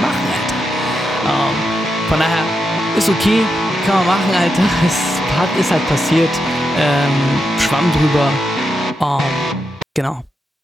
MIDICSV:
0, 0, Header, 1, 3, 480
1, 0, Start_track
1, 0, Tempo, 612870
1, 968, Time_signature, 4, 2, 24, 8
1, 7695, End_track
2, 0, Start_track
2, 0, Title_t, "Overdriven electric guitar"
2, 0, Program_c, 0, 29
2, 8, Note_on_c, 0, 42, 96
2, 9, Note_on_c, 0, 35, 91
2, 13, Note_on_c, 0, 47, 105
2, 242, Note_off_c, 0, 35, 0
2, 244, Note_off_c, 0, 42, 0
2, 244, Note_off_c, 0, 47, 0
2, 251, Note_on_c, 0, 35, 89
2, 254, Note_on_c, 0, 42, 92
2, 254, Note_on_c, 0, 47, 103
2, 473, Note_off_c, 0, 35, 0
2, 477, Note_off_c, 0, 42, 0
2, 479, Note_off_c, 0, 47, 0
2, 483, Note_on_c, 0, 35, 89
2, 486, Note_on_c, 0, 42, 93
2, 488, Note_on_c, 0, 47, 110
2, 713, Note_off_c, 0, 35, 0
2, 719, Note_off_c, 0, 42, 0
2, 723, Note_on_c, 0, 35, 84
2, 724, Note_off_c, 0, 47, 0
2, 729, Note_on_c, 0, 42, 93
2, 734, Note_on_c, 0, 47, 92
2, 952, Note_off_c, 0, 35, 0
2, 954, Note_off_c, 0, 42, 0
2, 957, Note_off_c, 0, 47, 0
2, 969, Note_on_c, 0, 45, 98
2, 973, Note_on_c, 0, 52, 116
2, 978, Note_on_c, 0, 57, 118
2, 1196, Note_off_c, 0, 45, 0
2, 1197, Note_off_c, 0, 52, 0
2, 1198, Note_off_c, 0, 57, 0
2, 1205, Note_on_c, 0, 45, 89
2, 1207, Note_on_c, 0, 52, 92
2, 1208, Note_on_c, 0, 57, 98
2, 1431, Note_off_c, 0, 45, 0
2, 1435, Note_off_c, 0, 52, 0
2, 1436, Note_off_c, 0, 57, 0
2, 1441, Note_on_c, 0, 45, 102
2, 1444, Note_on_c, 0, 52, 100
2, 1446, Note_on_c, 0, 57, 106
2, 1678, Note_off_c, 0, 45, 0
2, 1679, Note_off_c, 0, 52, 0
2, 1684, Note_off_c, 0, 57, 0
2, 1688, Note_on_c, 0, 45, 86
2, 1689, Note_on_c, 0, 52, 101
2, 1693, Note_on_c, 0, 57, 92
2, 1923, Note_off_c, 0, 45, 0
2, 1926, Note_off_c, 0, 52, 0
2, 1928, Note_off_c, 0, 57, 0
2, 1933, Note_on_c, 0, 45, 93
2, 1935, Note_on_c, 0, 52, 110
2, 1938, Note_on_c, 0, 57, 107
2, 2163, Note_off_c, 0, 45, 0
2, 2167, Note_off_c, 0, 52, 0
2, 2168, Note_off_c, 0, 57, 0
2, 2172, Note_on_c, 0, 45, 84
2, 2177, Note_on_c, 0, 52, 95
2, 2178, Note_on_c, 0, 57, 85
2, 2405, Note_off_c, 0, 45, 0
2, 2411, Note_off_c, 0, 52, 0
2, 2412, Note_off_c, 0, 57, 0
2, 2414, Note_on_c, 0, 45, 96
2, 2421, Note_on_c, 0, 52, 99
2, 2422, Note_on_c, 0, 57, 106
2, 2640, Note_off_c, 0, 45, 0
2, 2642, Note_off_c, 0, 52, 0
2, 2645, Note_off_c, 0, 57, 0
2, 2650, Note_on_c, 0, 45, 82
2, 2651, Note_on_c, 0, 52, 86
2, 2655, Note_on_c, 0, 57, 102
2, 2877, Note_off_c, 0, 45, 0
2, 2878, Note_off_c, 0, 52, 0
2, 2879, Note_off_c, 0, 57, 0
2, 2892, Note_on_c, 0, 42, 101
2, 2893, Note_on_c, 0, 35, 93
2, 2901, Note_on_c, 0, 47, 119
2, 3123, Note_off_c, 0, 35, 0
2, 3128, Note_off_c, 0, 42, 0
2, 3133, Note_on_c, 0, 35, 78
2, 3134, Note_off_c, 0, 47, 0
2, 3137, Note_on_c, 0, 42, 99
2, 3143, Note_on_c, 0, 47, 96
2, 3372, Note_off_c, 0, 35, 0
2, 3376, Note_off_c, 0, 42, 0
2, 3379, Note_off_c, 0, 47, 0
2, 3381, Note_on_c, 0, 35, 95
2, 3385, Note_on_c, 0, 42, 101
2, 3388, Note_on_c, 0, 47, 115
2, 3607, Note_off_c, 0, 42, 0
2, 3611, Note_off_c, 0, 35, 0
2, 3613, Note_off_c, 0, 47, 0
2, 3617, Note_on_c, 0, 42, 93
2, 3620, Note_on_c, 0, 35, 87
2, 3622, Note_on_c, 0, 47, 98
2, 3844, Note_off_c, 0, 42, 0
2, 3845, Note_off_c, 0, 35, 0
2, 3851, Note_off_c, 0, 47, 0
2, 3854, Note_on_c, 0, 42, 101
2, 3855, Note_on_c, 0, 35, 94
2, 3861, Note_on_c, 0, 47, 95
2, 4084, Note_off_c, 0, 35, 0
2, 4089, Note_off_c, 0, 42, 0
2, 4093, Note_off_c, 0, 47, 0
2, 4093, Note_on_c, 0, 35, 86
2, 4099, Note_on_c, 0, 42, 90
2, 4102, Note_on_c, 0, 47, 95
2, 4328, Note_off_c, 0, 42, 0
2, 4331, Note_off_c, 0, 35, 0
2, 4331, Note_off_c, 0, 47, 0
2, 4337, Note_on_c, 0, 42, 96
2, 4340, Note_on_c, 0, 35, 98
2, 4341, Note_on_c, 0, 47, 112
2, 4574, Note_off_c, 0, 35, 0
2, 4576, Note_off_c, 0, 47, 0
2, 4580, Note_off_c, 0, 42, 0
2, 4583, Note_on_c, 0, 35, 85
2, 4586, Note_on_c, 0, 47, 99
2, 4589, Note_on_c, 0, 42, 92
2, 4803, Note_off_c, 0, 35, 0
2, 4804, Note_off_c, 0, 47, 0
2, 4806, Note_off_c, 0, 42, 0
2, 4820, Note_on_c, 0, 40, 98
2, 4825, Note_on_c, 0, 47, 108
2, 4826, Note_on_c, 0, 52, 107
2, 5048, Note_off_c, 0, 40, 0
2, 5054, Note_off_c, 0, 47, 0
2, 5056, Note_off_c, 0, 52, 0
2, 5057, Note_on_c, 0, 40, 88
2, 5064, Note_on_c, 0, 47, 98
2, 5065, Note_on_c, 0, 52, 100
2, 5276, Note_off_c, 0, 40, 0
2, 5280, Note_off_c, 0, 47, 0
2, 5285, Note_off_c, 0, 52, 0
2, 5286, Note_on_c, 0, 40, 90
2, 5289, Note_on_c, 0, 47, 105
2, 5295, Note_on_c, 0, 52, 114
2, 5521, Note_off_c, 0, 40, 0
2, 5524, Note_off_c, 0, 47, 0
2, 5526, Note_off_c, 0, 52, 0
2, 5530, Note_on_c, 0, 40, 91
2, 5534, Note_on_c, 0, 47, 103
2, 5535, Note_on_c, 0, 52, 105
2, 5756, Note_off_c, 0, 40, 0
2, 5758, Note_off_c, 0, 47, 0
2, 5758, Note_off_c, 0, 52, 0
2, 5773, Note_on_c, 0, 45, 95
2, 5775, Note_on_c, 0, 52, 97
2, 5776, Note_on_c, 0, 57, 99
2, 6004, Note_off_c, 0, 45, 0
2, 6011, Note_off_c, 0, 52, 0
2, 6013, Note_on_c, 0, 45, 96
2, 6017, Note_off_c, 0, 57, 0
2, 6020, Note_on_c, 0, 52, 96
2, 6026, Note_on_c, 0, 57, 87
2, 6240, Note_off_c, 0, 45, 0
2, 6240, Note_off_c, 0, 52, 0
2, 6243, Note_off_c, 0, 57, 0
2, 6249, Note_on_c, 0, 52, 90
2, 6250, Note_on_c, 0, 45, 94
2, 6252, Note_on_c, 0, 57, 97
2, 6477, Note_off_c, 0, 45, 0
2, 6481, Note_off_c, 0, 52, 0
2, 6481, Note_off_c, 0, 57, 0
2, 6486, Note_on_c, 0, 45, 83
2, 6491, Note_on_c, 0, 52, 90
2, 6491, Note_on_c, 0, 57, 96
2, 6710, Note_off_c, 0, 45, 0
2, 6713, Note_on_c, 0, 35, 104
2, 6714, Note_off_c, 0, 52, 0
2, 6715, Note_off_c, 0, 57, 0
2, 6717, Note_on_c, 0, 42, 106
2, 6724, Note_on_c, 0, 47, 108
2, 6953, Note_off_c, 0, 35, 0
2, 6955, Note_off_c, 0, 42, 0
2, 6959, Note_off_c, 0, 47, 0
2, 7198, Note_on_c, 0, 40, 82
2, 7203, Note_on_c, 0, 47, 100
2, 7210, Note_on_c, 0, 52, 96
2, 7435, Note_off_c, 0, 40, 0
2, 7438, Note_off_c, 0, 47, 0
2, 7441, Note_off_c, 0, 52, 0
2, 7444, Note_on_c, 0, 42, 77
2, 7445, Note_on_c, 0, 35, 64
2, 7637, Note_off_c, 0, 42, 0
2, 7638, Note_off_c, 0, 35, 0
2, 7695, End_track
3, 0, Start_track
3, 0, Title_t, "Muted overdriven electric guitar strokes"
3, 6961, Note_on_c, 9, 29, 58
3, 7040, Note_off_c, 9, 29, 0
3, 7695, End_track
0, 0, End_of_file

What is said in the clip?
machen, Alter? Ähm, von daher ist okay, kann man machen, Alter. Es ist halt passiert. Ähm, Schwamm drüber. Ähm, genau.